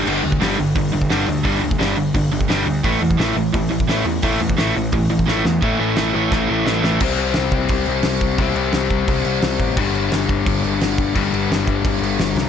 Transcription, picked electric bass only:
X:1
M:4/4
L:1/8
Q:1/4=173
K:Am
V:1 name="Picked electric bass" clef=bass
G,,, D,, G,,, G,,, G,,, G,,, G,,, D,, | G,,, D,, G,,, G,,, G,,, G,,, G,,, D,, | A,,, E,, A,,, A,,, A,,, A,,, A,,, E,, | A,,, E,, A,,, A,,, A,,, A,,, A,,, E,, |
A,,, A,,, A,,, A,,, A,,, A,,, A,,, A,,, | [K:Cmix] C,,2 C,, C,, C,, C,, C,,2 | C,, C,, C,,2 C,, C,, C,, A,,, | G,,,2 G,,, G,,, G,,, G,,, G,,,2 |
G,,, G,,, G,,,2 G,,, G,,, G,,, C,, |]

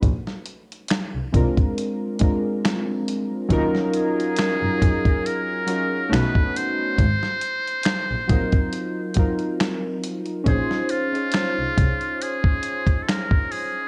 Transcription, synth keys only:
X:1
M:4/4
L:1/16
Q:"Swing 16ths" 1/4=69
K:Bbm
V:1 name="Synth keys"
z6 [A,C=DFB]3 z [A,CDFB]4- [A,CDFB] z | [G,DEFB]4- [G,DEFB] z [G,DEFA]3 z [G,DEFB]2 [=A,_CDEG]3 z | z6 [G,CEFB]3 z [G,CEFB]4- [G,CEFB] z | [DEFAc]3 [DEFAd]6- [DEFAd] z6 |]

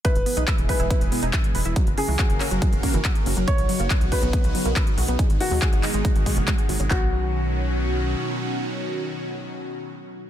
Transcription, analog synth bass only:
X:1
M:4/4
L:1/16
Q:1/4=140
K:B
V:1 name="Analog synth bass" clef=bass
z E,,, z B,,, z E,,, z E,,, z E,,, z E,,, z2 E,,, E,,, | z F,,, z C,, z F,,, z F,,, z F,,, z F,,, z2 F,,, F,,, | z B,,, z F,,, z B,,, z B,,, z B,,, z B,,, z2 B,,, B,,, | z G,,, z D,, z G,,, z G,,, z G,,, z F,,, z2 G,,, G,,, |
B,,,12 z4 | z16 |]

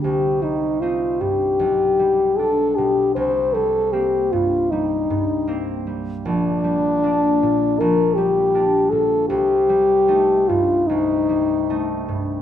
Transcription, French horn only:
X:1
M:4/4
L:1/8
Q:1/4=77
K:Gm
V:1 name="French horn"
G E F G3 A G | c A G F E3 z | D4 B G2 A | G3 F E3 z |]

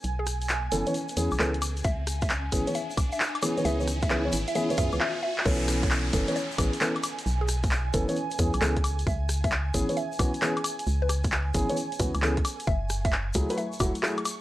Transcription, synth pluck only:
X:1
M:4/4
L:1/16
Q:"Swing 16ths" 1/4=133
K:Bdor
V:1 name="Synth pluck"
z G z8 z2 G2 z2 | e2 z e z4 e2 z e z4 | e2 z e e2 z e e2 e2 e2 e2 | c2 z c z4 c2 z6 |
z G z8 z2 G2 z2 | e2 z e z4 e2 z6 | z B z8 z2 A2 z2 | e2 z e z4 e2 z6 |]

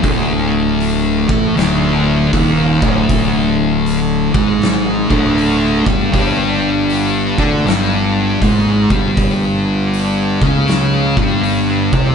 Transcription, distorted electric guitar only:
X:1
M:4/4
L:1/8
Q:"Swing" 1/4=79
K:Gm
V:1 name="Distorted electric guitar" clef=bass
[D,,D,]3 [A,,A,] [D,,D,]2 [E,,E,] [D,,D,]- | [D,,D,]3 [^G,,^G,]2 [D,,D,]2 [=G,,=G,] | [G,,G,]3 [D,D] [G,,G,]2 [^G,,^G,] [=G,,=G,]- | [G,,G,]3 [^C,^C]2 [G,,G,]2 [=C,=C] |]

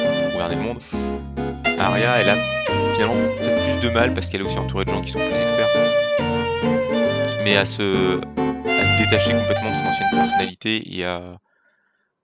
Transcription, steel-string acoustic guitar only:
X:1
M:4/4
L:1/8
Q:"Swing" 1/4=137
K:Gm
V:1 name="Steel-string acoustic guitar"
[D,F,CD_A] z [D,F,CDA] z [^C,^G,=B,^E^G] z [C,G,B,EG] [B,EG] | [C,G,B,EG] z [C,G,B,EG] z [C,G,B,EG] z [C,G,B,EG] [B,EG] | [F,CEA] z [F,CEA] z [F,CEA] z [F,CEA] [CEA] | [D,F,B,DA] z [D,F,B,DA] z [D,F,B,DA] z [D,F,B,DA] [B,DA] |
[E,G,CGA] z [E,G,CGA] z [D,A,C^FA] z [D,A,CFA] [CFA] | [D,F,B,DG] z [D,F,B,DG] z [D,F,B,DG] z [D,F,B,DG] [B,DG] |]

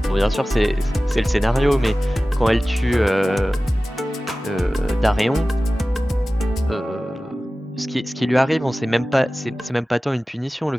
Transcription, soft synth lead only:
X:1
M:4/4
L:1/16
Q:1/4=99
K:Glyd
V:1 name="Soft synth lead"
B z A G2 z B2 B z G z B3 z | d z2 B z F B z3 A z4 z | B z A G2 z B2 B z A z c3 z | z16 |]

